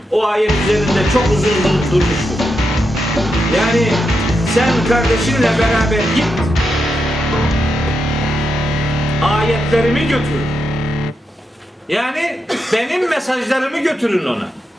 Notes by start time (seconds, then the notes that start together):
0.49 G1 G2 D3 G3, kick, open hi-hat
0.66 G1 G2 D3, open hi-hat
0.86 G1 G2 D3, snare, open hi-hat
1.06 E1 G2 D3 G3, kick, open hi-hat
1.25 G1 G2 D3, kick, open hi-hat
1.43 D2 G2 D3 G3, open hi-hat
1.63 G1 G2 D3, snare, open hi-hat
1.81 C#2 G2 D3, open hi-hat
2.01 D1 D2 A2 D3, kick, open hi-hat
2.19 D1 D2 A2, open hi-hat
2.38 D1 D2 A2, snare, open hi-hat
2.58 B1 D2 A2 D3, kick, open hi-hat
2.77 D1 D2 A2, kick, open hi-hat
2.94 A1 D2 A2 D3, open hi-hat
3.13 G#1 D2 A2, snare, open hi-hat
3.33 A1 A2 E3 A3, kick, open hi-hat
3.51 A1 A2 E3 A3, open hi-hat
3.69 A1 A2 E3, open hi-hat
3.89 A1 A2 E3, snare, open hi-hat
4.08 G1 A2 E3 A3, kick, open hi-hat
4.28 A1 A2 E3, kick, open hi-hat
4.46 E2 A2 E3 A3, open hi-hat
4.65 A1 A2 E3, snare, open hi-hat
4.84 A1 A2 E3, open hi-hat
5.03 A1 A2 E3 A3, kick, open hi-hat
5.23 A1 A2 E3, open hi-hat
5.42 A1 A2 E3, snare, open hi-hat
5.61 G1 A2 E3 A3, kick, open hi-hat
5.79 A1 A2 E3, kick, open hi-hat
5.99 E2 A2 E3 A3, open hi-hat
6.17 A1 A2 E3, snare
6.37 C#2 A2 E3, floor tom
6.56 D1 D2 A2 D3 A3, kick, crash
6.61 F#4
7.33 mid tom
7.42 floor tom
7.51 kick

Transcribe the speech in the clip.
O ayet üzerinde çok uzun uzun durmuştuk. Yani sen kardeşinle beraber git. Ayetlerimi götür. Yani benim mesajlarımı götürün ona.